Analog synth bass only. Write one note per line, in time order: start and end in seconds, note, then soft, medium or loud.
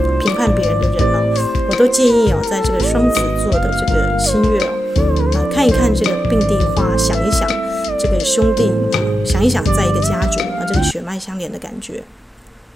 0.00 0.20 C2 medium
0.48 0.60 A#1 medium
0.64 0.93 G#1 medium
1.00 1.45 A1 medium
1.56 1.62 G1 soft
2.09 2.17 G1 soft
2.28 2.40 G1 medium
2.65 2.71 A1 soft
2.80 3.09 A1 medium
3.17 3.46 G#1 loud
3.52 3.82 F#1 medium
3.89 4.35 G1 medium
4.44 4.50 D2 soft
4.97 5.43 D2 loud
5.55 5.60 C2 soft
5.69 5.99 C2 medium
6.25 6.38 A#1 medium
6.42 6.71 G#1 medium
6.77 7.23 A1 medium
7.33 7.39 G1 soft
7.87 7.95 G1 soft
8.05 8.18 G1 medium
8.43 8.49 A1 soft
8.59 8.88 A1 medium
8.94 9.24 G#1 loud
9.30 9.60 F#1 medium
9.66 10.12 G1 medium
10.22 10.29 D2 soft
10.75 10.91 D2 loud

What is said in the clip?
评判别人的人哦，我都建议哦，在这个双子座的这个新月哦，呃，看一看这个并蒂花，想一想这个兄弟啊、想一想在一个家族啊、这个血脉相连的感觉。